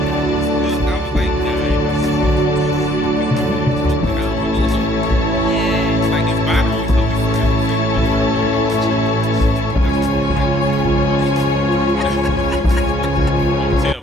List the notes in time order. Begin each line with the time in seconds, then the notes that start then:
Already playing: D2 A2 D3 F#3 A3 D4 F#4 A4 D5 A5
0.80 taiko
1.13 D2 A3 D4 F#4 A4 D5 A5, taiko
1.17 A2 D3 F#3 F#4
1.69 taiko
2.23 taiko
3.31 taiko mid
3.49 taiko high
3.67 taiko mid
3.85 taiko low
4.01 A1 A2 E3 A3 C#4 E4 A4 C#5 E5 A5, taiko
4.58 taiko
5.11 taiko
6.54 taiko
6.88 A1 A2 E3 A3 C#4 E4 A4 C#5 E5 A5, taiko
6.92 A2
7.43 taiko
7.96 taiko
9.40 taiko
9.76 C#2 C#3 F3 G#3 C#4 F4 G#4 C#5 G#5, taiko
10.30 taiko
10.85 taiko
12.28 taiko
12.62 C#2 C#3 F3 G#3 C#4 F4 G#4 C#5 G#5, taiko, cymbal swell
13.18 taiko
13.73 taiko